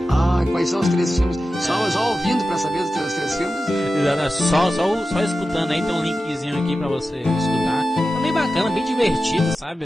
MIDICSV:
0, 0, Header, 1, 7, 480
1, 0, Start_track
1, 0, Tempo, 714286
1, 1036, Time_signature, 4, 2, 24, 8
1, 6417, End_track
2, 0, Start_track
2, 0, Title_t, "Harmonica"
2, 0, Program_c, 0, 22
2, 1028, Note_on_c, 0, 79, 121
2, 1516, Note_on_c, 0, 81, 115
2, 1526, Note_off_c, 0, 79, 0
2, 1996, Note_on_c, 0, 79, 108
2, 2006, Note_off_c, 0, 81, 0
2, 2238, Note_on_c, 0, 77, 108
2, 2248, Note_off_c, 0, 79, 0
2, 2478, Note_on_c, 0, 76, 104
2, 2488, Note_off_c, 0, 77, 0
2, 2954, Note_off_c, 0, 76, 0
2, 2958, Note_on_c, 0, 74, 97
2, 3322, Note_on_c, 0, 77, 100
2, 3332, Note_off_c, 0, 74, 0
2, 3678, Note_off_c, 0, 77, 0
2, 3688, Note_on_c, 0, 77, 96
2, 4613, Note_off_c, 0, 77, 0
2, 4884, Note_on_c, 0, 81, 126
2, 5370, Note_on_c, 0, 83, 127
2, 5380, Note_off_c, 0, 81, 0
2, 5827, Note_on_c, 0, 81, 114
2, 5837, Note_off_c, 0, 83, 0
2, 6308, Note_on_c, 0, 79, 104
2, 6318, Note_off_c, 0, 81, 0
2, 6417, Note_off_c, 0, 79, 0
2, 6417, End_track
3, 0, Start_track
3, 0, Title_t, "Pedal steel guitar"
3, 0, Program_c, 1, 26
3, 0, Note_on_c, 1, 79, 77
3, 530, Note_off_c, 1, 79, 0
3, 6417, End_track
4, 0, Start_track
4, 0, Title_t, "Mandolin"
4, 0, Program_c, 2, 25
4, 0, Note_on_c, 2, 57, 67
4, 0, Note_on_c, 2, 65, 54
4, 0, Note_on_c, 2, 79, 71
4, 69, Note_on_c, 2, 72, 58
4, 303, Note_off_c, 2, 65, 0
4, 311, Note_on_c, 2, 65, 61
4, 545, Note_off_c, 2, 79, 0
4, 553, Note_on_c, 2, 79, 65
4, 785, Note_off_c, 2, 72, 0
4, 793, Note_on_c, 2, 72, 50
4, 1033, Note_off_c, 2, 57, 0
4, 1082, Note_off_c, 2, 65, 0
4, 1083, Note_off_c, 2, 72, 0
4, 1083, Note_off_c, 2, 79, 0
4, 6417, End_track
5, 0, Start_track
5, 0, Title_t, "Steel-string acoustic guitar"
5, 0, Program_c, 3, 25
5, 0, Note_on_c, 3, 65, 50
5, 0, Note_on_c, 3, 69, 49
5, 61, Note_on_c, 3, 55, 69
5, 69, Note_off_c, 3, 65, 0
5, 69, Note_off_c, 3, 69, 0
5, 71, Note_on_c, 3, 60, 65
5, 77, Note_on_c, 3, 65, 66
5, 81, Note_on_c, 3, 69, 67
5, 296, Note_off_c, 3, 69, 0
5, 304, Note_on_c, 3, 69, 66
5, 308, Note_off_c, 3, 55, 0
5, 308, Note_off_c, 3, 65, 0
5, 313, Note_off_c, 3, 60, 0
5, 316, Note_on_c, 3, 65, 59
5, 323, Note_on_c, 3, 60, 50
5, 547, Note_off_c, 3, 60, 0
5, 548, Note_on_c, 3, 53, 83
5, 550, Note_off_c, 3, 69, 0
5, 551, Note_off_c, 3, 65, 0
5, 554, Note_on_c, 3, 55, 82
5, 555, Note_on_c, 3, 60, 86
5, 560, Note_on_c, 3, 65, 90
5, 561, Note_on_c, 3, 69, 97
5, 1022, Note_off_c, 3, 55, 0
5, 1030, Note_on_c, 3, 55, 78
5, 1032, Note_off_c, 3, 53, 0
5, 1032, Note_off_c, 3, 60, 0
5, 1035, Note_on_c, 3, 62, 79
5, 1036, Note_off_c, 3, 65, 0
5, 1039, Note_off_c, 3, 69, 0
5, 1039, Note_on_c, 3, 67, 83
5, 1043, Note_on_c, 3, 71, 92
5, 1259, Note_off_c, 3, 71, 0
5, 1267, Note_on_c, 3, 71, 55
5, 1269, Note_off_c, 3, 67, 0
5, 1273, Note_off_c, 3, 55, 0
5, 1276, Note_off_c, 3, 62, 0
5, 1278, Note_on_c, 3, 67, 44
5, 1285, Note_on_c, 3, 62, 47
5, 1506, Note_off_c, 3, 62, 0
5, 1507, Note_on_c, 3, 55, 81
5, 1511, Note_off_c, 3, 67, 0
5, 1512, Note_off_c, 3, 71, 0
5, 1514, Note_on_c, 3, 62, 83
5, 1520, Note_on_c, 3, 67, 88
5, 1522, Note_on_c, 3, 71, 94
5, 1975, Note_off_c, 3, 55, 0
5, 1983, Note_on_c, 3, 55, 57
5, 1985, Note_off_c, 3, 62, 0
5, 1985, Note_off_c, 3, 67, 0
5, 1988, Note_on_c, 3, 62, 70
5, 1992, Note_off_c, 3, 71, 0
5, 1993, Note_on_c, 3, 67, 62
5, 2000, Note_on_c, 3, 71, 71
5, 2222, Note_off_c, 3, 71, 0
5, 2230, Note_off_c, 3, 55, 0
5, 2230, Note_on_c, 3, 71, 60
5, 2231, Note_off_c, 3, 67, 0
5, 2232, Note_off_c, 3, 62, 0
5, 2239, Note_on_c, 3, 67, 56
5, 2245, Note_on_c, 3, 62, 43
5, 2464, Note_off_c, 3, 62, 0
5, 2469, Note_off_c, 3, 67, 0
5, 2469, Note_on_c, 3, 55, 83
5, 2472, Note_on_c, 3, 62, 85
5, 2473, Note_off_c, 3, 71, 0
5, 2477, Note_on_c, 3, 67, 85
5, 2482, Note_on_c, 3, 71, 96
5, 2700, Note_off_c, 3, 71, 0
5, 2708, Note_off_c, 3, 67, 0
5, 2708, Note_on_c, 3, 71, 51
5, 2712, Note_off_c, 3, 55, 0
5, 2714, Note_off_c, 3, 62, 0
5, 2716, Note_on_c, 3, 67, 47
5, 2727, Note_on_c, 3, 62, 43
5, 2947, Note_off_c, 3, 62, 0
5, 2948, Note_on_c, 3, 53, 78
5, 2952, Note_off_c, 3, 71, 0
5, 2952, Note_on_c, 3, 57, 81
5, 2954, Note_off_c, 3, 67, 0
5, 2955, Note_on_c, 3, 62, 86
5, 2957, Note_on_c, 3, 64, 91
5, 2958, Note_on_c, 3, 69, 92
5, 3182, Note_off_c, 3, 69, 0
5, 3190, Note_on_c, 3, 69, 57
5, 3191, Note_off_c, 3, 64, 0
5, 3192, Note_off_c, 3, 53, 0
5, 3194, Note_off_c, 3, 57, 0
5, 3195, Note_off_c, 3, 62, 0
5, 3200, Note_on_c, 3, 64, 55
5, 3209, Note_on_c, 3, 62, 44
5, 3425, Note_off_c, 3, 62, 0
5, 3428, Note_on_c, 3, 53, 79
5, 3433, Note_off_c, 3, 69, 0
5, 3433, Note_on_c, 3, 57, 78
5, 3433, Note_on_c, 3, 62, 93
5, 3437, Note_off_c, 3, 64, 0
5, 3440, Note_on_c, 3, 69, 84
5, 3898, Note_off_c, 3, 57, 0
5, 3900, Note_on_c, 3, 57, 70
5, 3904, Note_off_c, 3, 62, 0
5, 3911, Note_off_c, 3, 53, 0
5, 3912, Note_on_c, 3, 62, 64
5, 3918, Note_off_c, 3, 69, 0
5, 3921, Note_on_c, 3, 69, 81
5, 4135, Note_off_c, 3, 69, 0
5, 4143, Note_on_c, 3, 69, 63
5, 4147, Note_off_c, 3, 57, 0
5, 4153, Note_off_c, 3, 62, 0
5, 4160, Note_on_c, 3, 62, 50
5, 4380, Note_off_c, 3, 62, 0
5, 4381, Note_on_c, 3, 53, 86
5, 4385, Note_on_c, 3, 57, 108
5, 4388, Note_off_c, 3, 69, 0
5, 4389, Note_on_c, 3, 62, 93
5, 4396, Note_on_c, 3, 69, 105
5, 4619, Note_off_c, 3, 69, 0
5, 4627, Note_off_c, 3, 53, 0
5, 4627, Note_on_c, 3, 69, 61
5, 4629, Note_off_c, 3, 57, 0
5, 4631, Note_off_c, 3, 62, 0
5, 4636, Note_on_c, 3, 64, 55
5, 4645, Note_on_c, 3, 62, 49
5, 4864, Note_on_c, 3, 45, 82
5, 4868, Note_on_c, 3, 52, 97
5, 4869, Note_off_c, 3, 64, 0
5, 4870, Note_off_c, 3, 62, 0
5, 4870, Note_off_c, 3, 69, 0
5, 4872, Note_on_c, 3, 57, 88
5, 4872, Note_on_c, 3, 60, 97
5, 4877, Note_on_c, 3, 64, 87
5, 4878, Note_on_c, 3, 69, 91
5, 5097, Note_off_c, 3, 69, 0
5, 5104, Note_off_c, 3, 64, 0
5, 5105, Note_on_c, 3, 69, 57
5, 5108, Note_off_c, 3, 45, 0
5, 5110, Note_off_c, 3, 52, 0
5, 5110, Note_off_c, 3, 60, 0
5, 5112, Note_off_c, 3, 57, 0
5, 5112, Note_on_c, 3, 64, 52
5, 5118, Note_on_c, 3, 60, 50
5, 5121, Note_on_c, 3, 57, 42
5, 5342, Note_on_c, 3, 45, 82
5, 5343, Note_off_c, 3, 57, 0
5, 5344, Note_off_c, 3, 60, 0
5, 5347, Note_off_c, 3, 64, 0
5, 5349, Note_off_c, 3, 69, 0
5, 5349, Note_on_c, 3, 52, 76
5, 5351, Note_on_c, 3, 57, 85
5, 5352, Note_on_c, 3, 60, 84
5, 5355, Note_on_c, 3, 64, 94
5, 5357, Note_on_c, 3, 69, 86
5, 5818, Note_off_c, 3, 57, 0
5, 5821, Note_on_c, 3, 57, 65
5, 5826, Note_off_c, 3, 64, 0
5, 5827, Note_off_c, 3, 45, 0
5, 5827, Note_off_c, 3, 60, 0
5, 5829, Note_on_c, 3, 60, 72
5, 5830, Note_off_c, 3, 52, 0
5, 5834, Note_on_c, 3, 64, 65
5, 5836, Note_off_c, 3, 69, 0
5, 5839, Note_on_c, 3, 69, 75
5, 6055, Note_off_c, 3, 69, 0
5, 6062, Note_off_c, 3, 64, 0
5, 6063, Note_on_c, 3, 69, 56
5, 6066, Note_off_c, 3, 57, 0
5, 6067, Note_off_c, 3, 60, 0
5, 6070, Note_on_c, 3, 64, 57
5, 6075, Note_on_c, 3, 60, 63
5, 6080, Note_on_c, 3, 57, 49
5, 6301, Note_off_c, 3, 57, 0
5, 6301, Note_off_c, 3, 60, 0
5, 6301, Note_on_c, 3, 45, 88
5, 6304, Note_off_c, 3, 64, 0
5, 6304, Note_on_c, 3, 52, 91
5, 6307, Note_off_c, 3, 69, 0
5, 6309, Note_on_c, 3, 57, 84
5, 6309, Note_on_c, 3, 60, 92
5, 6312, Note_on_c, 3, 64, 96
5, 6314, Note_on_c, 3, 69, 85
5, 6417, Note_off_c, 3, 45, 0
5, 6417, Note_off_c, 3, 52, 0
5, 6417, Note_off_c, 3, 57, 0
5, 6417, Note_off_c, 3, 60, 0
5, 6417, Note_off_c, 3, 64, 0
5, 6417, Note_off_c, 3, 69, 0
5, 6417, End_track
6, 0, Start_track
6, 0, Title_t, "Fingered electric bass"
6, 0, Program_c, 4, 33
6, 74, Note_on_c, 4, 36, 92
6, 302, Note_off_c, 4, 36, 0
6, 6417, End_track
7, 0, Start_track
7, 0, Title_t, "Drums"
7, 70, Note_on_c, 9, 42, 64
7, 137, Note_off_c, 9, 42, 0
7, 310, Note_on_c, 9, 42, 46
7, 377, Note_off_c, 9, 42, 0
7, 550, Note_on_c, 9, 38, 88
7, 550, Note_on_c, 9, 42, 62
7, 617, Note_off_c, 9, 38, 0
7, 617, Note_off_c, 9, 42, 0
7, 791, Note_on_c, 9, 36, 64
7, 791, Note_on_c, 9, 42, 50
7, 858, Note_off_c, 9, 42, 0
7, 859, Note_off_c, 9, 36, 0
7, 6417, End_track
0, 0, End_of_file